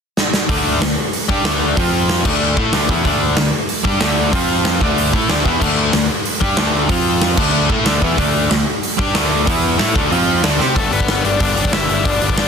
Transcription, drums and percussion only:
0.17 snare
0.34 snare
0.49 kick, open hi-hat
0.82 snare, open hi-hat
1.13 open hi-hat
1.29 kick
1.45 snare, open hi-hat
1.77 kick, open hi-hat
2.09 snare, open hi-hat
2.25 kick, crash
2.57 kick
2.73 snare, open hi-hat
2.89 kick
3.05 kick, open hi-hat
3.37 snare, open hi-hat
3.69 open hi-hat
3.85 kick
4.01 snare, open hi-hat
4.33 kick, open hi-hat
4.65 snare, open hi-hat
4.81 kick
4.98 open hi-hat
5.13 kick
5.30 snare, open hi-hat
5.45 kick
5.62 kick, crash
5.93 snare, open hi-hat
6.25 open hi-hat
6.41 kick
6.57 snare, open hi-hat
6.89 kick, open hi-hat
7.22 snare, open hi-hat
7.37 kick, crash
7.70 kick
7.86 snare, open hi-hat
8.02 kick
8.18 kick, open hi-hat
8.51 snare, open hi-hat
8.83 open hi-hat
8.99 kick
9.15 snare, open hi-hat
9.47 kick, open hi-hat
9.79 snare, open hi-hat
9.96 kick
10.12 open hi-hat
10.44 snare, open hi-hat
10.60 snare
10.76 kick, open hi-hat
10.93 open hi-hat
11.00 kick
11.08 snare, open hi-hat
11.25 open hi-hat
11.40 kick, open hi-hat
11.57 open hi-hat
11.65 kick
11.73 snare, open hi-hat
11.89 open hi-hat
12.05 kick, open hi-hat
12.22 open hi-hat
12.30 kick
12.38 snare, open hi-hat

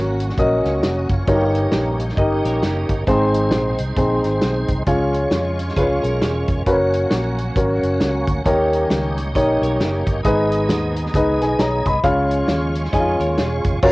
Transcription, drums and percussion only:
0.20 closed hi-hat
0.29 snare
0.38 kick, closed hi-hat
0.65 snare, closed hi-hat
0.83 snare, closed hi-hat
1.09 kick, closed hi-hat
1.28 kick, closed hi-hat
1.55 closed hi-hat
1.72 snare, closed hi-hat
2.00 closed hi-hat
2.09 snare
2.17 kick, closed hi-hat
2.45 snare, closed hi-hat
2.63 snare, closed hi-hat
2.89 kick, closed hi-hat
3.07 kick, closed hi-hat
3.34 closed hi-hat
3.51 snare, closed hi-hat
3.78 closed hi-hat
3.96 kick, closed hi-hat
4.24 snare, closed hi-hat
4.41 snare, closed hi-hat
4.68 kick, closed hi-hat
4.86 kick, closed hi-hat
5.14 closed hi-hat
5.31 snare, closed hi-hat
5.59 closed hi-hat
5.69 snare
5.77 kick, closed hi-hat
6.04 closed hi-hat
6.22 snare, closed hi-hat
6.48 kick, closed hi-hat
6.66 kick, closed hi-hat
6.94 closed hi-hat
7.11 snare, closed hi-hat
7.38 closed hi-hat
7.56 kick, closed hi-hat
7.83 closed hi-hat
8.01 snare, closed hi-hat
8.27 kick, closed hi-hat
8.46 kick, closed hi-hat
8.73 closed hi-hat
8.90 snare, closed hi-hat
9.17 closed hi-hat
9.35 kick, closed hi-hat
9.63 closed hi-hat
9.80 snare, closed hi-hat
10.07 kick, closed hi-hat
10.25 kick, closed hi-hat
10.52 closed hi-hat
10.69 snare, closed hi-hat
10.96 closed hi-hat
11.06 snare
11.14 kick, closed hi-hat
11.41 snare, closed hi-hat
11.59 snare, closed hi-hat
11.86 kick, closed hi-hat
12.04 kick, closed hi-hat
12.31 closed hi-hat
12.48 snare, closed hi-hat
12.75 closed hi-hat
12.85 snare
12.93 kick, closed hi-hat
13.20 closed hi-hat
13.38 snare, closed hi-hat
13.64 kick, closed hi-hat
13.82 kick, crash

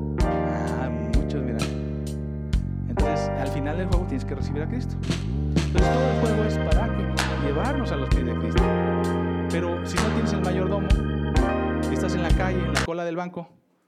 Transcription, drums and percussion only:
0.20 kick, closed hi-hat
0.67 closed hi-hat
1.13 kick, closed hi-hat
1.59 cross-stick, closed hi-hat
2.07 closed hi-hat
2.53 kick, closed hi-hat
2.99 kick, closed hi-hat
3.46 closed hi-hat
3.92 kick, closed hi-hat
5.10 snare
5.56 snare
5.78 kick, crash
6.25 closed hi-hat
6.71 kick, closed hi-hat
7.17 clap, closed hi-hat
7.65 closed hi-hat
8.11 kick, closed hi-hat
8.58 kick, closed hi-hat
9.04 closed hi-hat
9.50 closed hi-hat
9.96 clap, closed hi-hat
10.44 closed hi-hat
10.90 kick, closed hi-hat
11.36 kick, closed hi-hat
11.83 closed hi-hat
12.30 kick, closed hi-hat
12.75 clap, closed hi-hat

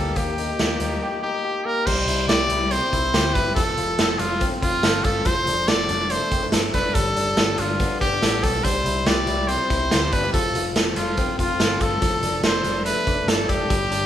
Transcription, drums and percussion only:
0.16 kick, closed hi-hat
0.38 closed hi-hat
0.59 snare, closed hi-hat
0.80 closed hi-hat
1.87 kick, crash
2.08 closed hi-hat
2.29 snare, closed hi-hat
2.50 closed hi-hat
2.71 closed hi-hat
2.93 kick, closed hi-hat
3.14 snare, closed hi-hat
3.35 kick, closed hi-hat
3.56 kick, closed hi-hat
3.78 closed hi-hat
3.99 snare, closed hi-hat
4.19 closed hi-hat
4.41 kick, closed hi-hat
4.62 kick, closed hi-hat
4.83 snare, closed hi-hat
5.04 kick, closed hi-hat
5.25 kick, closed hi-hat
5.47 closed hi-hat
5.68 snare, closed hi-hat
5.89 closed hi-hat
6.10 closed hi-hat
6.32 kick, closed hi-hat
6.52 snare, closed hi-hat
6.74 kick, closed hi-hat
6.95 kick, closed hi-hat
7.16 closed hi-hat
7.37 snare, closed hi-hat
7.58 closed hi-hat
7.80 kick, closed hi-hat
8.01 kick, closed hi-hat
8.22 snare, closed hi-hat
8.43 kick, closed hi-hat
8.65 kick, closed hi-hat
8.86 closed hi-hat
9.06 snare, closed hi-hat
9.27 closed hi-hat
9.49 closed hi-hat
9.70 kick, closed hi-hat
9.91 snare, closed hi-hat
10.12 kick, closed hi-hat
10.34 kick, closed hi-hat
10.55 closed hi-hat
10.76 snare, closed hi-hat
10.96 closed hi-hat
11.17 kick, closed hi-hat
11.39 kick, closed hi-hat
11.60 snare, closed hi-hat
11.81 kick, closed hi-hat
12.02 kick, closed hi-hat
12.23 closed hi-hat
12.43 snare, closed hi-hat
12.64 closed hi-hat
12.86 closed hi-hat
13.07 kick, closed hi-hat
13.28 snare, closed hi-hat
13.49 kick, closed hi-hat
13.70 kick, closed hi-hat
13.92 closed hi-hat

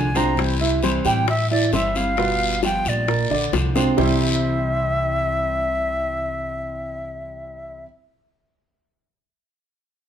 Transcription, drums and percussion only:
0.15 high bongo, short guiro
0.37 high bongo, long guiro
0.83 high bongo, short guiro
1.05 high bongo, short guiro
1.28 high bongo, long guiro
1.51 high bongo
1.73 high bongo, low bongo, short guiro
1.95 high bongo, short guiro
2.17 high bongo, long guiro
2.63 high bongo, short guiro
2.85 high bongo, short guiro
3.08 high bongo, long guiro
3.30 high bongo
3.53 high bongo, short guiro
3.76 low bongo, short guiro
3.98 low bongo, long guiro

